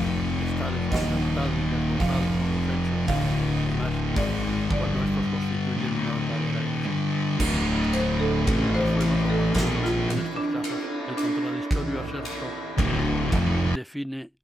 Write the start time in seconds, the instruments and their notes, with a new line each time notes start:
Already playing: fingered electric bass F1, distorted electric guitar F2 C3 F3, marimba F5
0.91 fingered electric bass D#1, distorted electric guitar D#2 A#2 D#3, marimba D#5, kick, snare, open hi-hat
1.99 fingered electric bass F1, distorted electric guitar F2 C3 F3, marimba F5, kick, open hi-hat
3.08 fingered electric bass D1, distorted electric guitar D2 A2 D3, marimba F5, kick, open hi-hat
4.16 fingered electric bass G#1, distorted electric guitar G#2 D#3 G#3, marimba D5, kick, open hi-hat
4.69 fingered electric bass G1, distorted electric guitar G2 D3 G3, marimba D5, kick
5.77 distorted electric guitar D2 A2 D3
6.30 distorted electric guitar D#2 A#2 D#3
6.86 distorted electric guitar G2 D3 G3
7.38 fingered electric bass D1, distorted electric guitar D2 A2 D3, kick, crash
7.93 marimba C5, ride
8.19 marimba A4
8.46 fingered electric bass A1, distorted electric guitar A2 E3 A3, kick, ride
8.74 marimba C5
9.01 ride
9.30 marimba A4
9.54 fingered electric bass A#1, distorted electric guitar A#2 F3 A#3, kick, snare, ride
9.84 marimba F4, snare
10.10 ride
10.36 marimba D4
10.64 ride
11.17 marimba D4, ride
11.71 kick, ride
12.25 ride
12.77 fingered electric bass D1, distorted electric guitar D2 A2 D3, kick, ride
13.32 fingered electric bass F1, distorted electric guitar F2 C3 F3, kick, ride